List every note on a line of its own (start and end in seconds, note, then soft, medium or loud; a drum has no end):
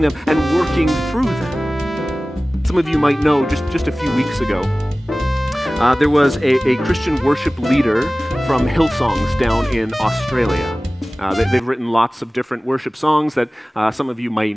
0.09 0.37 E2 medium
0.09 hi-hat pedal soft
0.09 ride medium
0.27 0.37 D3 medium
0.27 0.37 G3 medium
0.27 0.80 C4 medium
0.27 0.38 C4 medium
0.27 0.38 F4 medium
0.27 0.82 G4 loud
0.27 0.38 B4 medium
0.27 snare medium
0.27 ride medium
0.38 0.65 E2 medium
0.48 snare soft
0.57 snare soft
0.65 0.94 C2 medium
0.65 1.09 E3 medium
0.65 1.09 A3 soft
0.65 1.10 D4 soft
0.65 1.10 G4 soft
0.65 1.10 C5 medium
0.65 snare soft
0.65 hi-hat pedal medium
0.65 ride medium
0.84 1.10 C4 medium
0.84 1.12 F4 medium
0.84 kick soft
0.94 1.22 G1 medium
0.94 ride soft
1.22 1.51 B1 medium
1.22 1.43 G3 medium
1.22 1.44 E4 medium
1.22 hi-hat pedal medium
1.22 ride medium
1.41 1.54 F3 medium
1.41 1.56 D4 medium
1.41 snare soft
1.41 ride soft
1.51 1.79 C2 medium
1.51 1.67 E3 soft
1.51 2.37 G3 medium
1.51 1.67 A3 soft
1.51 1.68 D4 soft
1.51 2.39 E4 medium
1.51 1.68 G4 soft
1.51 1.68 C5 medium
1.51 ride medium
1.79 2.07 D2 medium
1.79 hi-hat pedal medium
1.79 ride medium
1.97 2.35 D3 medium
1.97 2.35 F3 soft
1.97 2.35 G3 soft
1.97 2.35 C4 medium
1.97 2.35 B4 medium
1.97 ride soft
2.07 2.35 E2 medium
2.07 ride soft
2.36 2.64 C2 medium
2.36 hi-hat pedal soft
2.36 mid tom soft
2.54 mid tom medium
2.64 2.81 D2 medium
2.64 kick medium
2.64 crash medium
2.81 muted upright bass stroke soft
2.85 3.28 G4 medium
2.93 3.21 A2 medium
2.93 hi-hat pedal medium
2.93 ride medium
3.11 ride soft
3.21 3.49 F2 medium
3.21 ride soft
3.27 3.42 A4 medium
3.40 3.77 F3 medium
3.40 3.77 A3 medium
3.40 3.77 D4 medium
3.40 3.78 F4 medium
3.40 3.77 G4 medium
3.40 3.77 C5 medium
3.50 3.77 E2 medium
3.50 snare soft
3.50 hi-hat pedal soft
3.50 ride medium
3.67 kick soft
3.67 ride soft
3.78 4.05 D2 medium
3.78 3.94 G3 soft
3.78 3.94 C4 soft
3.78 3.94 F4 soft
3.78 3.94 B4 soft
3.78 3.94 E5 medium
3.78 ride medium
3.99 4.41 B4 medium
4.06 4.33 A1 medium
4.06 4.22 E3 medium
4.06 4.22 A3 medium
4.06 4.23 D4 medium
4.06 4.23 G4 medium
4.06 4.23 A4 medium
4.06 hi-hat pedal medium
4.06 ride medium
4.16 snare soft
4.23 snare soft
4.23 ride soft
4.34 4.62 F1 medium
4.34 ride soft
4.39 4.54 C5 medium
4.54 4.90 A4 medium
4.63 4.90 G1 medium
4.63 hi-hat pedal medium
4.63 ride medium
4.80 ride soft
4.91 5.19 A1 medium
4.91 ride soft
5.08 5.19 F3 medium
5.08 5.19 B3 soft
5.08 5.19 E4 medium
5.08 5.19 A4 medium
5.08 5.54 C5 medium
5.08 5.19 D5 medium
5.19 5.47 C2 medium
5.19 hi-hat pedal medium
5.19 ride medium
5.37 ride soft
5.47 5.76 D2 medium
5.47 ride medium
5.53 5.69 D5 medium
5.65 5.75 E3 medium
5.65 5.76 A3 medium
5.65 5.75 D4 medium
5.65 5.75 G4 medium
5.65 6.06 B4 medium
5.65 5.76 D5 medium
5.76 6.04 E2 medium
5.76 hi-hat pedal medium
5.76 ride medium
5.93 kick soft
5.93 ride soft
6.04 6.32 F2 medium
6.04 ride medium
6.14 snare soft
6.22 6.32 F3 medium
6.22 6.32 B3 medium
6.22 6.32 E4 medium
6.22 6.32 A4 medium
6.22 6.33 D5 medium
6.22 snare soft
6.32 6.60 G2 medium
6.32 hi-hat pedal medium
6.32 ride medium
6.50 6.66 C5 medium
6.50 ride soft
6.61 6.88 A2 medium
6.61 6.83 B4 medium
6.61 ride medium
6.78 6.88 E3 medium
6.78 6.88 A3 medium
6.78 6.89 D4 medium
6.78 6.89 G4 medium
6.78 7.22 A4 medium
6.78 6.89 C5 medium
6.89 6.98 F2 medium
6.89 hi-hat pedal medium
6.89 ride medium
6.98 7.08 D2 soft
7.06 7.17 C2 medium
7.06 ride soft
7.17 7.45 G2 medium
7.17 7.48 C5 medium
7.17 ride medium
7.45 7.73 E2 medium
7.45 hi-hat pedal medium
7.45 ride medium
7.62 7.73 D3 medium
7.62 7.73 G3 medium
7.62 7.73 C4 medium
7.62 7.73 F4 medium
7.62 7.73 B4 medium
7.62 7.80 E5 medium
7.62 snare soft
7.73 8.01 D2 medium
7.73 ride medium
7.78 7.94 D5 medium
7.95 8.37 C5 medium
8.02 8.30 E2 medium
8.02 hi-hat pedal medium
8.02 ride medium
8.19 snare soft
8.19 ride soft
8.30 8.58 C2 medium
8.30 8.58 D3 medium
8.30 8.58 G3 soft
8.30 8.58 C4 soft
8.30 8.58 F4 medium
8.30 8.58 B4 medium
8.30 ride medium
8.35 8.61 E5 medium
8.48 snare soft
8.58 8.87 G1 medium
8.58 8.75 F3 medium
8.58 8.75 B3 medium
8.58 8.75 E4 soft
8.58 8.75 A4 medium
8.58 8.75 D5 medium
8.58 hi-hat pedal soft
8.58 ride medium
8.79 8.93 E5 medium
8.87 9.15 E1 medium
8.87 ride medium
8.91 9.07 D5 medium
9.08 9.43 C5 medium
9.15 9.43 F1 medium
9.15 snare soft
9.15 hi-hat pedal soft
9.15 ride medium
9.32 kick soft
9.32 ride soft
9.43 9.71 G1 medium
9.43 ride medium
9.49 9.73 E5 medium
9.53 snare soft
9.62 snare soft
9.72 9.99 A1 medium
9.72 hi-hat pedal medium
9.72 ride medium
9.89 10.06 D#5 loud
9.89 ride soft
10.00 10.27 B1 medium
10.00 ride medium
10.05 10.21 E5 loud
10.20 10.34 D5 medium
10.28 10.55 C2 medium
10.28 hi-hat pedal soft
10.28 ride medium
10.33 10.47 C5 medium
10.45 10.83 D3 medium
10.45 10.83 G3 medium
10.45 10.83 C4 medium
10.45 10.83 F4 medium
10.45 10.73 A4 medium
10.45 10.83 B4 medium
10.45 ride soft
10.56 10.83 E2 medium
10.56 ride medium
10.84 11.11 F2 medium
10.84 hi-hat pedal soft
10.84 ride medium
11.02 snare medium
11.12 11.40 E2 medium
11.12 ride medium
11.30 11.47 F5 medium
11.30 snare soft
11.40 11.60 G2 medium
11.40 hi-hat pedal medium
11.40 ride medium
11.45 11.60 G5 medium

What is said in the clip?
them and working through them. Some of you might know just, just a few weeks ago, uh, there was a, a, Christian worship leader from Hillsongs down in Australia. Uh, they, have written lots of different worship songs that uh, some of you might